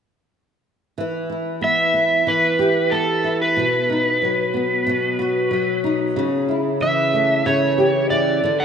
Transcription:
0, 0, Header, 1, 3, 480
1, 0, Start_track
1, 0, Key_signature, 1, "minor"
1, 0, Tempo, 647948
1, 725, Time_signature, 4, 2, 24, 8
1, 6404, End_track
2, 0, Start_track
2, 0, Title_t, "Electric slide guitar"
2, 0, Program_c, 0, 29
2, 1215, Note_on_c, 0, 76, 71
2, 1690, Note_on_c, 0, 71, 65
2, 1704, Note_off_c, 0, 76, 0
2, 2159, Note_on_c, 0, 69, 66
2, 2182, Note_off_c, 0, 71, 0
2, 2508, Note_off_c, 0, 69, 0
2, 2530, Note_on_c, 0, 71, 65
2, 4294, Note_off_c, 0, 71, 0
2, 5056, Note_on_c, 0, 76, 71
2, 5528, Note_on_c, 0, 73, 73
2, 5546, Note_off_c, 0, 76, 0
2, 5978, Note_off_c, 0, 73, 0
2, 6002, Note_on_c, 0, 74, 64
2, 6370, Note_on_c, 0, 78, 72
2, 6388, Note_off_c, 0, 74, 0
2, 6404, Note_off_c, 0, 78, 0
2, 6404, End_track
3, 0, Start_track
3, 0, Title_t, "Nylon-string guitar"
3, 0, Program_c, 1, 24
3, 724, Note_on_c, 1, 52, 65
3, 960, Note_on_c, 1, 64, 41
3, 1195, Note_on_c, 1, 59, 53
3, 1432, Note_off_c, 1, 59, 0
3, 1435, Note_on_c, 1, 59, 42
3, 1671, Note_off_c, 1, 52, 0
3, 1679, Note_on_c, 1, 52, 55
3, 1919, Note_on_c, 1, 67, 51
3, 2159, Note_off_c, 1, 59, 0
3, 2162, Note_on_c, 1, 59, 50
3, 2393, Note_off_c, 1, 64, 0
3, 2402, Note_on_c, 1, 64, 47
3, 2641, Note_on_c, 1, 47, 60
3, 2695, Note_off_c, 1, 67, 0
3, 2696, Note_off_c, 1, 52, 0
3, 2697, Note_off_c, 1, 64, 0
3, 2887, Note_on_c, 1, 63, 47
3, 3125, Note_on_c, 1, 54, 45
3, 3359, Note_off_c, 1, 59, 0
3, 3362, Note_on_c, 1, 59, 42
3, 3596, Note_off_c, 1, 47, 0
3, 3605, Note_on_c, 1, 47, 65
3, 3845, Note_on_c, 1, 66, 48
3, 4071, Note_off_c, 1, 54, 0
3, 4080, Note_on_c, 1, 54, 54
3, 4316, Note_off_c, 1, 63, 0
3, 4325, Note_on_c, 1, 63, 49
3, 4562, Note_off_c, 1, 47, 0
3, 4565, Note_on_c, 1, 49, 64
3, 4617, Note_off_c, 1, 54, 0
3, 4618, Note_off_c, 1, 59, 0
3, 4619, Note_off_c, 1, 63, 0
3, 4619, Note_off_c, 1, 66, 0
3, 4804, Note_on_c, 1, 64, 41
3, 5041, Note_on_c, 1, 52, 49
3, 5283, Note_on_c, 1, 57, 45
3, 5516, Note_off_c, 1, 49, 0
3, 5525, Note_on_c, 1, 49, 65
3, 5763, Note_on_c, 1, 67, 46
3, 5994, Note_off_c, 1, 52, 0
3, 6003, Note_on_c, 1, 52, 54
3, 6247, Note_off_c, 1, 49, 0
3, 6250, Note_on_c, 1, 50, 55
3, 6298, Note_off_c, 1, 52, 0
3, 6298, Note_off_c, 1, 67, 0
3, 6299, Note_off_c, 1, 64, 0
3, 6404, Note_off_c, 1, 50, 0
3, 6404, Note_off_c, 1, 57, 0
3, 6404, End_track
0, 0, End_of_file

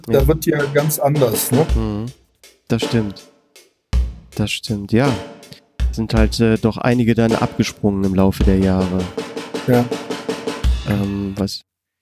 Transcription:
0, 0, Header, 1, 2, 480
1, 0, Start_track
1, 0, Tempo, 746269
1, 1088, Time_signature, 6, 3, 24, 8
1, 7337, End_track
2, 0, Start_track
2, 0, Title_t, "Drums"
2, 126, Note_on_c, 9, 36, 73
2, 128, Note_on_c, 9, 42, 45
2, 191, Note_off_c, 9, 36, 0
2, 192, Note_off_c, 9, 42, 0
2, 377, Note_on_c, 9, 38, 46
2, 442, Note_off_c, 9, 38, 0
2, 498, Note_on_c, 9, 38, 47
2, 563, Note_off_c, 9, 38, 0
2, 739, Note_on_c, 9, 38, 52
2, 803, Note_off_c, 9, 38, 0
2, 858, Note_on_c, 9, 38, 65
2, 922, Note_off_c, 9, 38, 0
2, 981, Note_on_c, 9, 38, 71
2, 1045, Note_off_c, 9, 38, 0
2, 1087, Note_on_c, 9, 42, 76
2, 1088, Note_on_c, 9, 36, 85
2, 1151, Note_off_c, 9, 42, 0
2, 1152, Note_off_c, 9, 36, 0
2, 1332, Note_on_c, 9, 42, 39
2, 1397, Note_off_c, 9, 42, 0
2, 1565, Note_on_c, 9, 42, 45
2, 1629, Note_off_c, 9, 42, 0
2, 1802, Note_on_c, 9, 42, 80
2, 1816, Note_on_c, 9, 38, 79
2, 1866, Note_off_c, 9, 42, 0
2, 1880, Note_off_c, 9, 38, 0
2, 2050, Note_on_c, 9, 42, 40
2, 2114, Note_off_c, 9, 42, 0
2, 2286, Note_on_c, 9, 42, 45
2, 2350, Note_off_c, 9, 42, 0
2, 2527, Note_on_c, 9, 42, 74
2, 2528, Note_on_c, 9, 36, 100
2, 2591, Note_off_c, 9, 42, 0
2, 2592, Note_off_c, 9, 36, 0
2, 2779, Note_on_c, 9, 42, 41
2, 2843, Note_off_c, 9, 42, 0
2, 3005, Note_on_c, 9, 42, 44
2, 3069, Note_off_c, 9, 42, 0
2, 3243, Note_on_c, 9, 42, 68
2, 3257, Note_on_c, 9, 38, 85
2, 3307, Note_off_c, 9, 42, 0
2, 3321, Note_off_c, 9, 38, 0
2, 3489, Note_on_c, 9, 42, 42
2, 3553, Note_off_c, 9, 42, 0
2, 3727, Note_on_c, 9, 42, 43
2, 3728, Note_on_c, 9, 36, 71
2, 3791, Note_off_c, 9, 42, 0
2, 3792, Note_off_c, 9, 36, 0
2, 3967, Note_on_c, 9, 36, 92
2, 3967, Note_on_c, 9, 42, 79
2, 4031, Note_off_c, 9, 42, 0
2, 4032, Note_off_c, 9, 36, 0
2, 4217, Note_on_c, 9, 42, 40
2, 4281, Note_off_c, 9, 42, 0
2, 4447, Note_on_c, 9, 42, 44
2, 4511, Note_off_c, 9, 42, 0
2, 4686, Note_on_c, 9, 42, 76
2, 4701, Note_on_c, 9, 38, 86
2, 4751, Note_off_c, 9, 42, 0
2, 4765, Note_off_c, 9, 38, 0
2, 4931, Note_on_c, 9, 42, 46
2, 4995, Note_off_c, 9, 42, 0
2, 5169, Note_on_c, 9, 42, 42
2, 5233, Note_off_c, 9, 42, 0
2, 5407, Note_on_c, 9, 36, 100
2, 5421, Note_on_c, 9, 38, 47
2, 5471, Note_off_c, 9, 36, 0
2, 5485, Note_off_c, 9, 38, 0
2, 5539, Note_on_c, 9, 38, 36
2, 5604, Note_off_c, 9, 38, 0
2, 5660, Note_on_c, 9, 38, 49
2, 5724, Note_off_c, 9, 38, 0
2, 5781, Note_on_c, 9, 38, 47
2, 5845, Note_off_c, 9, 38, 0
2, 5901, Note_on_c, 9, 38, 62
2, 5966, Note_off_c, 9, 38, 0
2, 6022, Note_on_c, 9, 38, 49
2, 6086, Note_off_c, 9, 38, 0
2, 6137, Note_on_c, 9, 38, 66
2, 6202, Note_off_c, 9, 38, 0
2, 6256, Note_on_c, 9, 38, 63
2, 6320, Note_off_c, 9, 38, 0
2, 6376, Note_on_c, 9, 38, 72
2, 6441, Note_off_c, 9, 38, 0
2, 6496, Note_on_c, 9, 38, 67
2, 6560, Note_off_c, 9, 38, 0
2, 6616, Note_on_c, 9, 38, 83
2, 6681, Note_off_c, 9, 38, 0
2, 6734, Note_on_c, 9, 38, 69
2, 6798, Note_off_c, 9, 38, 0
2, 6841, Note_on_c, 9, 54, 55
2, 6844, Note_on_c, 9, 36, 109
2, 6850, Note_on_c, 9, 49, 92
2, 6905, Note_off_c, 9, 54, 0
2, 6909, Note_off_c, 9, 36, 0
2, 6914, Note_off_c, 9, 49, 0
2, 7096, Note_on_c, 9, 53, 42
2, 7160, Note_off_c, 9, 53, 0
2, 7337, End_track
0, 0, End_of_file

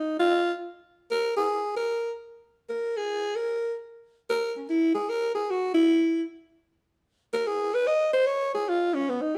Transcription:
0, 0, Header, 1, 2, 480
1, 0, Start_track
1, 0, Tempo, 398936
1, 337, Time_signature, 4, 2, 24, 8
1, 11281, End_track
2, 0, Start_track
2, 0, Title_t, "Alto saxophone"
2, 0, Program_c, 0, 65
2, 0, Note_on_c, 0, 63, 72
2, 196, Note_off_c, 0, 63, 0
2, 230, Note_on_c, 0, 65, 86
2, 650, Note_off_c, 0, 65, 0
2, 1334, Note_on_c, 0, 70, 87
2, 1610, Note_off_c, 0, 70, 0
2, 1644, Note_on_c, 0, 68, 83
2, 2074, Note_off_c, 0, 68, 0
2, 2121, Note_on_c, 0, 70, 83
2, 2552, Note_off_c, 0, 70, 0
2, 3239, Note_on_c, 0, 70, 77
2, 3571, Note_on_c, 0, 68, 90
2, 3589, Note_off_c, 0, 70, 0
2, 4037, Note_on_c, 0, 70, 82
2, 4055, Note_off_c, 0, 68, 0
2, 4502, Note_off_c, 0, 70, 0
2, 5171, Note_on_c, 0, 70, 86
2, 5447, Note_off_c, 0, 70, 0
2, 5502, Note_on_c, 0, 61, 46
2, 5643, Note_on_c, 0, 64, 84
2, 5661, Note_off_c, 0, 61, 0
2, 5944, Note_off_c, 0, 64, 0
2, 5950, Note_on_c, 0, 68, 88
2, 6123, Note_on_c, 0, 70, 104
2, 6141, Note_off_c, 0, 68, 0
2, 6425, Note_off_c, 0, 70, 0
2, 6433, Note_on_c, 0, 68, 79
2, 6621, Note_on_c, 0, 66, 77
2, 6639, Note_off_c, 0, 68, 0
2, 6898, Note_off_c, 0, 66, 0
2, 6905, Note_on_c, 0, 64, 83
2, 7495, Note_off_c, 0, 64, 0
2, 8820, Note_on_c, 0, 70, 85
2, 8986, Note_on_c, 0, 68, 86
2, 9004, Note_off_c, 0, 70, 0
2, 9314, Note_on_c, 0, 71, 91
2, 9333, Note_off_c, 0, 68, 0
2, 9466, Note_on_c, 0, 75, 85
2, 9484, Note_off_c, 0, 71, 0
2, 9778, Note_off_c, 0, 75, 0
2, 9785, Note_on_c, 0, 72, 84
2, 9941, Note_on_c, 0, 73, 95
2, 9959, Note_off_c, 0, 72, 0
2, 10255, Note_off_c, 0, 73, 0
2, 10281, Note_on_c, 0, 68, 80
2, 10452, Note_on_c, 0, 65, 72
2, 10470, Note_off_c, 0, 68, 0
2, 10756, Note_on_c, 0, 61, 78
2, 10774, Note_off_c, 0, 65, 0
2, 10939, Note_on_c, 0, 59, 76
2, 10957, Note_off_c, 0, 61, 0
2, 11087, Note_on_c, 0, 63, 66
2, 11105, Note_off_c, 0, 59, 0
2, 11278, Note_off_c, 0, 63, 0
2, 11281, End_track
0, 0, End_of_file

